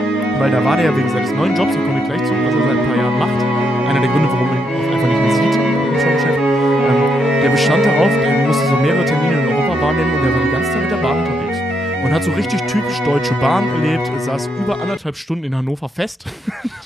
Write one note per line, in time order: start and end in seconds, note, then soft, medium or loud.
0.00 2.11 G#2 medium
0.00 0.43 A#3 medium
0.00 0.86 D#4 medium
0.00 0.24 G#4 soft
0.22 0.42 F#5 soft
0.41 1.29 B3 medium
0.41 0.65 G#4 soft
0.64 0.87 F#5 soft
0.85 1.29 F#4 medium
0.85 1.08 G#4 soft
1.06 1.28 F#5 soft
1.27 2.11 C#4 medium
1.27 2.12 E4 medium
1.27 1.51 G#4 soft
1.50 1.73 F#5 soft
1.71 1.92 G#4 soft
1.91 2.11 F#5 soft
2.12 4.62 B2 medium
2.12 2.53 B3 medium
2.12 2.97 D#4 medium
2.12 2.34 B4 soft
2.32 2.54 G#4 soft
2.53 2.97 A#3 medium
2.53 2.75 B4 soft
2.74 2.94 G#4 soft
2.95 3.83 G#3 medium
2.95 4.69 C#4 medium
2.95 3.18 B4 soft
3.17 3.40 G#4 soft
3.39 3.62 B4 soft
3.61 3.81 G#4 soft
3.81 4.65 F#3 medium
3.81 4.05 B4 soft
4.04 4.25 G#4 soft
4.24 4.47 B4 soft
4.45 4.66 G#4 soft
4.66 9.69 C#3 medium
4.66 5.08 E3 medium
4.66 5.93 E4 medium
4.66 4.91 C#5 soft
4.89 5.12 B4 soft
5.09 5.53 G#3 medium
5.09 5.33 C#5 soft
5.32 5.52 B4 soft
5.52 5.96 A#3 medium
5.52 5.75 C#5 medium
5.73 5.96 B4 medium
5.93 6.37 B3 medium
5.93 6.38 A#4 medium
5.93 6.17 C#5 soft
6.15 6.36 B4 soft
6.35 6.80 C#4 medium
6.35 7.21 G#4 medium
6.35 6.60 C#5 soft
6.58 6.82 B4 soft
6.78 7.22 B3 medium
6.78 7.02 C#5 soft
7.01 7.21 B4 soft
7.21 7.65 A#3 medium
7.21 8.45 A#4 medium
7.21 7.44 E5 medium
7.43 7.65 F#5 soft
7.64 8.07 G#3 medium
7.64 7.86 E5 soft
7.85 8.04 F#5 soft
8.05 8.89 A#3 medium
8.05 8.26 E5 soft
8.25 8.47 F#5 soft
8.45 8.90 C#5 medium
8.45 8.68 E5 soft
8.66 8.87 F#5 soft
8.87 9.75 A#3 medium
8.87 9.12 A#4 medium
8.87 9.09 E5 soft
9.07 9.31 B4 medium
9.07 9.30 F#5 soft
9.29 9.53 A#4 medium
9.29 9.52 E5 soft
9.50 9.72 G#4 medium
9.50 9.71 F#5 soft
9.71 10.61 D#2 medium
9.71 10.18 B3 medium
9.71 11.04 F#4 medium
9.71 9.94 D#5 soft
9.92 10.15 B4 soft
10.13 10.62 C#4 medium
10.13 10.38 D#5 soft
10.37 10.58 B4 soft
10.58 11.48 E2 soft
10.58 11.50 B3 medium
10.58 10.82 E5 soft
10.80 11.04 C#5 soft
11.02 11.50 G#4 medium
11.02 11.27 E5 soft
11.25 11.47 C#5 soft
11.47 12.45 F#2 soft
11.47 11.95 A#3 soft
11.47 12.43 A#4 medium
11.47 11.72 F#5 soft
11.70 11.95 E5 soft
11.94 12.45 C#4 soft
11.94 12.18 F#5 soft
12.17 12.42 E5 soft
12.42 14.97 B2 soft
12.42 14.86 B3 soft
12.42 14.34 B4 medium
12.42 12.68 F#5 soft
12.66 12.93 D#5 soft
12.91 13.17 F#5 soft
13.16 13.40 D#5 soft
13.40 13.66 F#5 soft
13.64 13.90 D#5 soft
13.89 14.15 F#5 soft
14.13 14.37 D#5 soft
14.37 14.97 G#4 medium